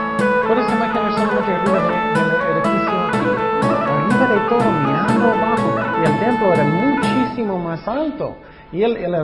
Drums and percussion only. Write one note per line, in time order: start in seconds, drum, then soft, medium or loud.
0.19 riq medium
0.68 riq medium
1.17 riq medium
1.66 riq medium
2.15 riq medium
2.64 riq medium
3.13 riq medium
3.13 frame drum medium
3.62 riq medium
3.62 frame drum loud
3.87 frame drum medium
4.10 riq medium
4.10 frame drum medium
4.59 riq medium
4.59 frame drum medium
4.84 frame drum medium
5.08 riq medium
5.08 frame drum loud
5.57 riq medium
5.57 frame drum medium
5.82 frame drum medium
6.06 riq medium
6.06 frame drum medium
6.31 riq soft
6.55 riq medium
6.55 frame drum medium
6.80 frame drum medium
7.03 riq medium
7.03 frame drum medium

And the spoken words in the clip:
Puedes imaginar solamente arriba del edificio aquí, arriba de todo, mirando abajo. Y el templo era muchísimo más alto. Y él, era